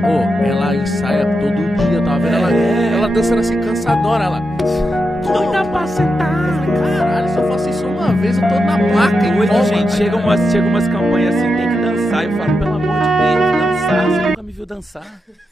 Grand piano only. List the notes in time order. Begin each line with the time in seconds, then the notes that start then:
Already playing: F#2
0.03 F5
0.38 G#3 G#4 C#5
1.09 G#3 G#4 C#5 D#5
1.79 F2 D5
2.48 A#3 F4 G#4 A#4
3.19 A#3 F4 A#4
3.88 D#2 G#5
4.59 A#3 F#4 D#5
4.92 F#5
5.26 A#3 F#4 D#5 G#5
5.97 D#2 F#5
6.67 A#3 F#4 D#5
7.00 F5
7.36 A#3 F#4 D#5
8.08 F#2
8.43 F5
8.79 G#3 G#4 C#5
9.13 F#5
9.49 G#3 G#4 C#5 D#5
10.23 F2 D#5
10.99 D4 F4 A#4 D5
11.74 A#3 F4 A#4
12.47 D#2
13.19 A#3 F#4 D#5
13.89 F#3 A#3 D#5